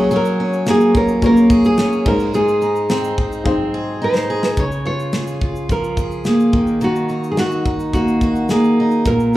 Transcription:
Already playing: upright piano A#3 C#4 F#4 G#4 C#5, steel-string acoustic guitar G#4, nylon-string guitar G#4
0.11 steel-string acoustic guitar F#3 G#4, shaker
0.16 nylon-string guitar A#4
0.25 shaker
0.40 steel-string acoustic guitar C#4
0.53 shaker
0.66 steel-string acoustic guitar A#3, nylon-string guitar G#4, snare, shaker
0.81 shaker
0.95 steel-string acoustic guitar C#4, nylon-string guitar A#4, kick, shaker
1.08 shaker
1.21 upright piano A#3 C#4 F#4 G#4 C#5, steel-string acoustic guitar A#3, kick, shaker
1.26 nylon-string guitar A#4
1.37 shaker
1.50 steel-string acoustic guitar G#4, kick, shaker
1.64 nylon-string guitar G#4, shaker
1.77 steel-string acoustic guitar C#4, snare, shaker
1.92 shaker
2.05 steel-string acoustic guitar G#2, upright piano D#4 G#4 C5, nylon-string guitar A#4, kick, crash
2.19 shaker
2.34 steel-string acoustic guitar G#2 G#4, nylon-string guitar G#4, shaker
2.48 shaker
2.62 steel-string acoustic guitar D#4, shaker
2.76 shaker
2.90 steel-string acoustic guitar C4, snare, shaker
3.04 shaker
3.18 steel-string acoustic guitar D#4, kick
3.32 shaker
3.44 steel-string acoustic guitar C4, upright piano D#4 G#4 C5, kick
3.74 steel-string acoustic guitar G#4
4.02 steel-string acoustic guitar D#4, nylon-string guitar C5
4.15 snare
4.30 steel-string acoustic guitar G#4
4.43 snare
4.48 nylon-string guitar A#4
4.57 steel-string acoustic guitar C#3, nylon-string guitar C#5, kick, shaker
4.72 shaker
4.85 steel-string acoustic guitar F4, nylon-string guitar C#5
5.00 shaker
5.13 steel-string acoustic guitar G#4, snare, shaker
5.27 shaker
5.41 steel-string acoustic guitar F4, kick
5.56 shaker
5.69 steel-string acoustic guitar F3, nylon-string guitar A#4, kick, shaker
5.84 shaker
5.97 steel-string acoustic guitar G#4, kick, shaker
6.11 shaker
6.25 steel-string acoustic guitar A#3, nylon-string guitar G#4, snare, shaker
6.40 shaker
6.53 steel-string acoustic guitar D#3, kick
6.67 shaker
6.81 steel-string acoustic guitar D#3, nylon-string guitar F#4, shaker
6.96 shaker
7.09 steel-string acoustic guitar D#4, shaker
7.23 shaker
7.32 nylon-string guitar G#4
7.37 steel-string acoustic guitar F#4, nylon-string guitar F#4, snare, shaker
7.51 shaker
7.66 steel-string acoustic guitar D#4, kick, shaker
7.80 shaker
7.93 steel-string acoustic guitar A#3, nylon-string guitar F#4, kick, shaker
8.08 shaker
8.21 steel-string acoustic guitar F#4, kick, shaker
8.36 shaker
8.49 steel-string acoustic guitar A#3, nylon-string guitar G#4, snare, shaker
8.64 shaker
8.80 steel-string acoustic guitar D#4
8.91 shaker
9.05 steel-string acoustic guitar A#2, nylon-string guitar A#4, kick, shaker
9.20 shaker
9.33 shaker

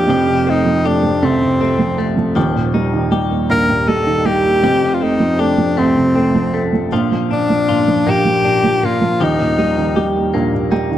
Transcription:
Already playing: felt piano F2 F3 D4 F4, clean electric guitar A#3 D4, tenor saxophone G4
0.08 felt piano F1 F2, clean electric guitar F3 G4
0.27 felt piano C3
0.46 felt piano A3, clean electric guitar C4, tenor saxophone D#4
0.66 felt piano F3
0.84 felt piano A3, tenor saxophone D4, clean electric guitar G4
1.03 felt piano F3
1.22 felt piano C2 C3, clean electric guitar A3, tenor saxophone C4
1.41 felt piano C3
1.60 felt piano A3, clean electric guitar C4
1.79 felt piano F3
1.97 felt piano A3, clean electric guitar A3
2.17 felt piano F3
2.36 felt piano D#1 D#2, clean electric guitar F3 G4
2.55 felt piano A#2
2.74 felt piano G3, clean electric guitar D#4
2.93 felt piano D#3
3.12 felt piano G3, clean electric guitar G4
3.31 felt piano A#3
3.50 felt piano A#1 A#2, clean electric guitar A#3, tenor saxophone A#4
3.69 felt piano A#2
3.87 felt piano G3, clean electric guitar D#4, tenor saxophone A4
4.07 felt piano D#3
4.25 felt piano G3, clean electric guitar A#3, tenor saxophone G4
4.44 felt piano A#3
4.63 felt piano F1 F2, clean electric guitar F3 G4
4.82 felt piano C3
4.94 tenor saxophone F4
5.01 felt piano A3, clean electric guitar C4, tenor saxophone D#4
5.20 felt piano F3
5.39 felt piano A3, tenor saxophone D4, clean electric guitar G4
5.58 felt piano F3
5.77 felt piano C2 C3, clean electric guitar A3, tenor saxophone C4
5.96 felt piano C3
6.15 felt piano A3, clean electric guitar C4
6.35 felt piano F3
6.54 clean electric guitar A3, felt piano A3
6.73 felt piano F3
6.92 felt piano A#1 A#2, clean electric guitar F3 F4
7.12 felt piano F3
7.30 felt piano A#2, clean electric guitar D4, tenor saxophone D4
7.50 felt piano F3
7.69 felt piano A#2, clean electric guitar F4
7.88 felt piano F3
8.07 felt piano A#1 A#2, clean electric guitar A#3, tenor saxophone G4
8.25 felt piano F3
8.44 felt piano A#2, clean electric guitar D4
8.64 felt piano F3
8.83 felt piano A#2, clean electric guitar A#3, tenor saxophone F4
9.02 felt piano F3
9.20 felt piano D#1 D#2, clean electric guitar F3 G4, tenor saxophone D#4
9.39 felt piano A#2
9.58 felt piano G3, clean electric guitar D#4
9.77 felt piano D#3
9.96 felt piano G3, clean electric guitar G4
10.16 felt piano A#3
10.34 felt piano A#1 A#2, clean electric guitar A#3
10.54 felt piano A#2
10.71 felt piano G3 G5, clean electric guitar D#4
10.91 felt piano D#3

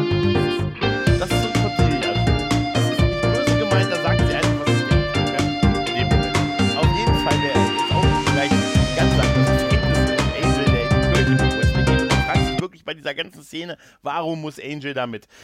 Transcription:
Already playing: lead electric guitar F4
0.11 fm bass G1
0.23 fm bass G2
0.35 fm bass G1, grand piano A#3 D4 G4
0.59 fm bass G1
0.82 fm bass G#1, grand piano A#3 D4 G4, lead electric guitar C5
1.06 fm bass A#1, synth arpeggio sound F4, lead electric guitar D5, kick, closed hi-hat, crash
1.31 fm bass A#1, grand piano A#3 D4 F4, synth arpeggio sound D4, lead electric guitar F5, closed hi-hat
1.43 closed hi-hat
1.55 fm bass A#1, synth arpeggio sound D4, snare, closed hi-hat
1.79 fm bass A#2, grand piano A#3 D4 F4, synth arpeggio sound F4, kick, closed hi-hat
1.91 synth arpeggio sound G4, closed hi-hat
2.03 synth arpeggio sound F4, lead electric guitar F5, closed hi-hat
2.15 fm bass A#1
2.27 fm bass A#1, grand piano A#3 D4 G#4, synth arpeggio sound D#4, kick, closed hi-hat
2.39 closed hi-hat
2.51 fm bass A#1, synth arpeggio sound D4, snare, closed hi-hat
2.75 fm bass A#2, grand piano A#3 D4 F4, synth arpeggio sound C4, lead electric guitar D#5, open hi-hat
2.87 closed hi-hat
2.99 fm bass A#1, synth arpeggio sound F4, lead electric guitar D5, kick, closed hi-hat
3.23 fm bass A#1, grand piano A#3 D4 F4, synth arpeggio sound D4, closed hi-hat
3.35 closed hi-hat
3.47 fm bass A#1, synth arpeggio sound D4, snare, closed hi-hat
3.71 fm bass A#2, grand piano A#3 D4 G4, synth arpeggio sound F4, closed hi-hat
3.83 synth arpeggio sound G4, closed hi-hat
3.95 synth arpeggio sound F4, closed hi-hat
4.07 fm bass A#1
4.19 fm bass A#1, grand piano A#3 D4 F4, synth arpeggio sound D#4, kick, closed hi-hat
4.31 closed hi-hat
4.43 fm bass A#1, synth arpeggio sound D4, snare, clap, closed hi-hat
4.67 fm bass A#2, grand piano A#3 D4 F4, synth arpeggio sound C4, lead electric guitar C5, open hi-hat
4.79 closed hi-hat
4.91 fm bass G1, synth arpeggio sound F4, lead electric guitar D5, kick, closed hi-hat, riser
5.15 fm bass G1, grand piano A#3 D4 G4, synth arpeggio sound D4, lead electric guitar F5, closed hi-hat
5.27 closed hi-hat
5.39 fm bass G1, synth arpeggio sound D4, snare, closed hi-hat
5.63 fm bass G2, grand piano A#3 D4 G4, synth arpeggio sound F4, kick, closed hi-hat
5.75 synth arpeggio sound G4, closed hi-hat
5.87 synth arpeggio sound F4, lead electric guitar F5, closed hi-hat
5.99 fm bass G1
6.11 fm bass G1, grand piano A#3 D4 G4, synth arpeggio sound D#4, kick, closed hi-hat
6.23 closed hi-hat
6.35 fm bass G1, synth arpeggio sound D4, snare, clap, closed hi-hat
6.59 fm bass G2, grand piano A#3 D4 G4, synth arpeggio sound C4, lead electric guitar F5, open hi-hat
6.71 closed hi-hat
6.83 fm bass G1, synth arpeggio sound F4, lead electric guitar A#5, kick, closed hi-hat
7.07 fm bass G1, grand piano A#3 D4 G4, synth arpeggio sound D4, kick, closed hi-hat
7.19 closed hi-hat
7.31 fm bass G1, synth arpeggio sound D4, snare, closed hi-hat
7.55 fm bass G2, grand piano A#3 D4 G4, synth arpeggio sound F4, open hi-hat
7.67 synth arpeggio sound G4, closed hi-hat
7.79 synth arpeggio sound F4, closed hi-hat
7.91 fm bass G1
8.03 fm bass G1, grand piano A#3 D4 G4, synth arpeggio sound D#4, kick, closed hi-hat
8.15 closed hi-hat
8.27 fm bass G1, synth arpeggio sound D4, lead electric guitar G5, snare, clap, closed hi-hat
8.51 fm bass G2, grand piano A#3 D4 G4, synth arpeggio sound C4, lead electric guitar D#5, open hi-hat
8.63 closed hi-hat
8.75 fm bass C2, kick, closed hi-hat, crash, downlifter
8.99 fm bass C2, grand piano C4 D#4 G4, closed hi-hat
9.11 fm bass C2, closed hi-hat
9.23 fm bass C2, lead electric guitar D5, snare, closed hi-hat
9.35 fm bass C3
9.47 fm bass C2, grand piano C4 D#4 G4, closed hi-hat
9.59 closed hi-hat
9.71 lead electric guitar D5, kick, closed hi-hat
9.83 fm bass C2
9.95 fm bass C2, grand piano C4 D#4 G4, closed hi-hat
10.07 closed hi-hat
10.19 fm bass C2, lead electric guitar D#5, snare, clap, closed hi-hat
10.43 fm bass C2, grand piano C4 D#4 G4, lead electric guitar D#5, open hi-hat
10.55 closed hi-hat
10.67 fm bass C2, lead electric guitar D5, kick, closed hi-hat
10.91 fm bass C2, grand piano C4 D#4 G4, kick, closed hi-hat
11.03 fm bass C2, closed hi-hat
11.15 fm bass C2, lead electric guitar C5, snare, closed hi-hat
11.27 fm bass C3
11.39 fm bass C2, grand piano C4 D#4 G4, closed hi-hat
11.51 closed hi-hat
11.63 kick, closed hi-hat
11.75 fm bass C2
11.87 fm bass C2, grand piano C4 D#4 A#4, closed hi-hat
11.99 closed hi-hat
12.11 fm bass C2, lead electric guitar G5, snare, clap, closed hi-hat
12.34 fm bass C2, grand piano C4 D#4 G4, lead electric guitar F5, kick, open hi-hat
12.47 closed hi-hat

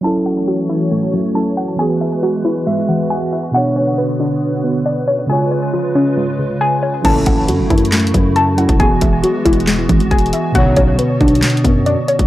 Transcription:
0.01 analog synth pad E3 A3 F#4 C#5, synth keys F#3 C#4 E4, synth pluck A5
0.07 synth keys A4
0.26 synth pluck F#5
0.48 synth pluck F#4
0.69 synth pluck E4
0.91 synth pluck A3
1.13 synth pluck F#3
1.34 synth keys F#3 C#4 E4 A4, synth pluck A5
1.57 synth pluck F#5
1.76 synth keys E3 B3 F#4, analog synth pad E3 G#3 F#4 B4, synth pluck G#5
1.82 synth keys G#4
2.01 synth pluck E5
2.23 synth pluck F#4
2.45 synth pluck E4, synth keys B4
2.67 synth pluck G#3, synth keys E5
2.89 synth pluck E3, synth keys F#5
3.10 synth keys F#5, synth pluck G#5
3.33 synth pluck E5
3.51 synth keys B2 B3 D4, analog synth pad D3 B3 B4, synth pluck F#5
3.57 synth keys C#5
3.76 synth pluck C#5
3.98 synth pluck B4
4.20 synth pluck D4
4.64 synth pluck B3
4.86 synth pluck D5
5.08 synth pluck C#5
5.27 synth keys C#3 G#3 F4, analog synth pad C#3 G#3 F4, synth pluck G#5
5.32 synth keys C#5
5.51 synth pluck C#5
5.73 synth pluck F4
5.95 synth pluck C#4
6.17 synth pluck G#3
6.39 synth pluck C#3
6.61 synth pluck G#5
6.83 synth pluck C#5
7.02 808-style bass F#1, analog polysynth C#2 A2 E3, analog synth pad C#3 A3 E4 F#4, synth keys F#3 C#4 E4, synth pluck A5, kick, closed hi-hat, crash
7.07 synth keys A4
7.26 808-style bass F#1, synth pluck F#5, kick, closed hi-hat
7.48 808-style bass F#2, synth pluck F#4, closed hi-hat
7.59 808-style bass F#1
7.70 808-style bass F#2, synth pluck E4, kick, closed hi-hat
7.78 closed hi-hat
7.85 closed hi-hat
7.92 synth pluck A3, snare, clap, closed hi-hat
8.00 closed hi-hat
8.07 closed hi-hat
8.14 808-style bass F#2, synth pluck F#3, kick, closed hi-hat
8.36 synth pluck A5, closed hi-hat
8.57 synth keys F#3 C#4 E4 A4, synth pluck F#5, closed hi-hat
8.69 808-style bass E1, kick, closed hi-hat
8.77 synth keys E3 B3 F#4, analog synth pad E3 G#3 B3, synth pluck G#5, kick, closed hi-hat
8.83 synth keys G#4
9.01 808-style bass E1, synth pluck E5, kick, closed hi-hat
9.24 synth pluck F#4, closed hi-hat
9.45 808-style bass E1, synth pluck E4, kick, closed hi-hat
9.53 closed hi-hat
9.60 closed hi-hat
9.67 synth pluck G#3, snare, clap, closed hi-hat
9.89 808-style bass G#1, synth pluck E3, kick, closed hi-hat
10.00 closed hi-hat
10.11 808-style bass E1, synth pluck G#5, kick, closed hi-hat
10.19 closed hi-hat
10.26 closed hi-hat
10.33 synth pluck E5, closed hi-hat
10.52 808-style bass B1, analog polysynth D2 C#3 F#3, synth keys B2 D3 B3, analog synth pad B2 B3, synth pluck F#5, kick, closed hi-hat
10.58 synth keys C#5
10.77 808-style bass B1, synth pluck C#5, kick, closed hi-hat
10.99 synth pluck B4, closed hi-hat
11.21 808-style bass B1, synth pluck D4, kick, closed hi-hat
11.28 closed hi-hat
11.35 closed hi-hat
11.42 snare, clap, closed hi-hat
11.50 closed hi-hat
11.57 closed hi-hat
11.64 808-style bass F#2, synth pluck B3, kick, closed hi-hat
11.86 synth pluck D5, closed hi-hat
12.08 synth pluck C#5, closed hi-hat
12.19 808-style bass B1, kick, closed hi-hat

